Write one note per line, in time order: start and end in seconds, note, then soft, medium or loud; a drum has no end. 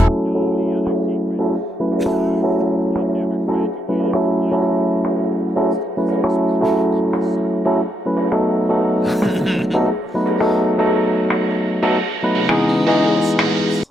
0.00 0.32 F#3 medium
0.00 0.32 A3 medium
0.00 0.32 C#4 medium
0.00 0.32 E4 medium
0.00 0.32 A4 loud
0.34 1.36 F#3 medium
0.34 1.36 A3 medium
0.34 1.37 C#4 medium
0.34 1.37 E4 medium
0.34 1.37 A4 medium
0.34 open hi-hat medium
0.87 finger snap soft
0.87 open hi-hat medium
1.39 1.53 F#3 medium
1.39 1.53 A3 medium
1.39 1.54 C#4 medium
1.39 1.54 E4 medium
1.39 1.54 A4 medium
1.39 open hi-hat loud
1.80 2.02 F#3 medium
1.80 2.02 A3 medium
1.80 2.02 C#4 medium
1.80 2.03 E4 medium
1.80 2.03 B4 medium
1.92 open hi-hat medium
2.05 2.40 F#3 medium
2.05 2.41 A3 medium
2.05 2.41 C#4 medium
2.05 2.41 E4 medium
2.05 2.41 A4 medium
2.05 finger snap soft
2.43 3.45 F#3 medium
2.43 3.45 A3 medium
2.43 3.45 C#4 medium
2.43 3.45 E4 medium
2.43 3.46 A4 medium
2.43 open hi-hat medium
2.95 finger snap medium
2.95 open hi-hat medium
3.48 3.62 F#3 medium
3.48 3.62 A3 medium
3.48 3.62 C#4 medium
3.48 3.62 E4 medium
3.48 3.63 A4 medium
3.48 open hi-hat medium
3.88 4.11 F#3 medium
3.88 4.11 A3 medium
3.88 4.11 C#4 medium
3.88 4.11 E4 medium
3.88 4.11 B4 medium
4.00 open hi-hat medium
4.13 4.49 F#3 medium
4.13 4.49 A3 medium
4.13 4.50 C#4 medium
4.13 4.50 E4 medium
4.13 4.50 A4 medium
4.13 finger snap soft
4.51 5.53 F#3 medium
4.51 5.53 A3 medium
4.51 5.54 C#4 medium
4.51 5.54 E4 medium
4.51 5.54 A4 medium
4.51 open hi-hat loud
5.05 finger snap medium
5.05 open hi-hat loud
5.56 5.71 F#3 medium
5.56 5.71 A3 medium
5.56 5.71 C#4 medium
5.56 5.71 E4 medium
5.56 5.71 A4 medium
5.56 open hi-hat loud
5.97 6.20 F#3 medium
5.97 6.20 A3 medium
5.97 6.20 C#4 medium
5.97 6.20 E4 medium
5.97 6.20 B4 medium
6.09 open hi-hat medium
6.23 6.58 F#3 medium
6.23 6.58 A3 medium
6.23 6.58 C#4 medium
6.23 6.58 E4 medium
6.23 6.59 A4 medium
6.23 finger snap medium
6.60 7.62 F#3 medium
6.60 7.62 A3 medium
6.60 7.63 C#4 medium
6.60 7.63 E4 medium
6.60 7.63 A4 medium
6.60 open hi-hat medium
7.13 finger snap medium
7.13 open hi-hat medium
7.65 7.79 F#3 medium
7.65 7.80 A3 medium
7.65 7.80 C#4 medium
7.65 7.80 E4 medium
7.65 7.80 A4 medium
7.65 open hi-hat medium
8.05 8.28 F#3 medium
8.05 8.28 A3 medium
8.05 8.29 C#4 medium
8.05 8.29 E4 medium
8.05 8.29 B4 medium
8.17 open hi-hat medium
8.32 8.67 F#3 medium
8.32 8.67 A3 medium
8.32 8.67 B3 medium
8.32 8.67 D#4 medium
8.32 8.67 A4 medium
8.32 finger snap medium
8.69 9.71 F#3 medium
8.69 9.71 A3 medium
8.69 9.71 B3 medium
8.69 9.71 D#4 medium
8.69 9.72 A4 medium
8.69 open hi-hat medium
9.22 finger snap medium
9.22 open hi-hat medium
9.74 9.88 F#3 medium
9.74 9.88 A3 medium
9.74 9.88 B3 medium
9.74 9.88 D#4 medium
9.74 9.89 A4 medium
9.74 open hi-hat medium
10.14 10.37 F#3 medium
10.14 10.37 A3 medium
10.14 10.37 B3 medium
10.14 10.37 D#4 medium
10.14 10.37 B4 medium
10.26 open hi-hat medium
10.40 10.75 F#3 medium
10.40 10.75 A3 medium
10.40 10.75 B3 medium
10.40 10.76 D#4 medium
10.40 10.76 A4 medium
10.40 finger snap medium
10.78 11.80 F#3 medium
10.78 11.80 A3 medium
10.78 11.80 B3 medium
10.78 11.80 D#4 medium
10.78 11.80 A4 medium
10.78 open hi-hat medium
11.30 finger snap medium
11.30 open hi-hat medium
11.82 11.97 F#3 medium
11.82 11.97 A3 medium
11.82 11.97 B3 medium
11.82 11.97 D#4 medium
11.82 11.97 A4 medium
11.82 open hi-hat loud
12.23 12.45 F#3 medium
12.23 12.46 A3 medium
12.23 12.46 B3 medium
12.23 12.46 D#4 medium
12.23 12.46 B4 medium
12.35 open hi-hat medium
12.49 12.84 E3 medium
12.49 12.84 G#3 medium
12.49 12.84 B3 medium
12.49 12.84 D#4 medium
12.49 12.84 G#4 medium
12.49 finger snap medium
12.86 13.83 E3 medium
12.86 13.83 G#3 medium
12.86 13.83 B3 medium
12.86 13.83 D#4 medium
12.86 13.83 G#4 medium
12.86 open hi-hat medium
13.39 finger snap medium
13.39 open hi-hat medium